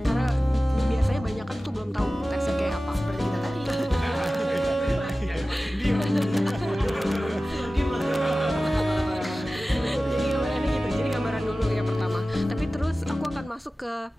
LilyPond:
<<
  \new Staff \with { instrumentName = "Nylon-string guitar" } { \time 4/4 \key a \lydian \tempo 4 = 124 << { <e bes d'>4. <e bes d'>4. <e bes d'>8 r8 | <fis cis' e'>4 <fis e'>4. <fis cis' e'>4. | gis'4. gis'4. <c' d' gis'>8 r8 | <g c' d'>8 <g c' d'>8 <g c' d'>4. <g d'>4. |
<cis' fis'>4. <fis c' dis'>4. <fis bis dis'>8 r8 | <e b dis'>8 r8 <e b dis'>4. <e b dis'>4. | <cis' dis'>4 r8 <g cis' dis'>4. <g cis' dis'>8 r8 | } \\ { c2 g,2 | d2 a,2 | e2 r2 | a,2 e2 |
dis2 gis,2 | cis2 gis,2 | a,2 e2 | } >> }
  \new Staff \with { instrumentName = "Tenor saxophone" } { \time 4/4 \key a \lydian bes8 c'2. r8 | b8 cis'4 d'4 b4 cis'8 | b8 cis'2. r8 | b8 a8 g4 a4 b4 |
b8 cis'4 dis'2 r8 | b8 cis'4 dis'8 dis'8 cis'8 b8 a8~ | a2. r4 | }
  \new Staff \with { instrumentName = "Viola" } { \clef bass \time 4/4 \key a \lydian r1 | r1 | r1 | g1 |
gis2 fis2 | gis1 | fis4 e2~ e8 r8 | }
  \new Staff \with { instrumentName = "Upright bass" } { \clef bass \time 4/4 \key a \lydian c,2 g,8 g,4. | d,2 a,,8 a,,4. | e,2 b,,8 b,,4. | a,,2 e,8 e,4. |
dis,2 gis,,8 dis,4. | cis,2 gis,,8 gis,,4. | a,,2 e,8 e,4. | }
  \new DrumStaff \with { instrumentName = "Drums" } \drummode { \time 4/4 <bd ss sn>8 sn8 sn8 <bd ss sn>8 <bd sn>8 sn8 <ss sn>8 <bd sn>8 | <bd sn>8 sn8 <ss sn>8 <bd sn>8 <bd sn>8 <ss sn>8 sn8 <bd sn>8 | <bd ss sn>8 sn8 sn8 <bd ss sn>8 <bd sn>8 sn8 <ss sn>8 <bd sn>8 | <bd sn>8 sn8 <ss sn>8 <bd sn>8 <bd sn>8 <ss sn>8 sn8 <bd sn>8 |
<bd ss sn>8 sn8 sn8 <bd ss sn>8 <bd sn>8 sn8 <ss sn>8 <bd sn>8 | <bd sn>8 sn8 <ss sn>8 <bd sn>8 <bd sn>8 <ss sn>8 sn8 <bd sn>8 | <bd ss sn>8 sn8 sn8 <bd ss sn>8 <bd sn>8 sn8 <ss sn>8 <bd sn>8 | }
>>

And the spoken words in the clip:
Karena biasanya banyak kan tuh belum tahu tesnya kayak apa. seperti kita tadi berdua Ya, makin diem. Loh, dia belum parah parah parah parah terus terus terus. Jadi gambarannya gitu. Jadi gambaran dulu ya pertama. Tapi terus aku akan masuk ke